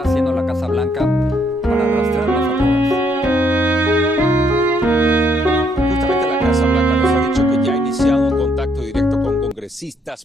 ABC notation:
X:1
M:5/8
L:1/8
Q:1/4=94
K:Ebdor
V:1 name="Felt piano"
C2 A E A | B,2 G D G | C2 A E A | B,2 G D G |
B,2 G D G | D A2 D A |]
V:2 name="Viola"
z4 z | A,2 C D2 | E3 F2 | E2 E D2 |
C3 B,2 | z4 z |]
V:3 name="Upright bass" clef=bass
F,,3 C,, z | E,,3 B,,, z | F,,3 C,, z | E,,3 B,,, z |
E,,3 A,, z | D,,3 A,,,2 |]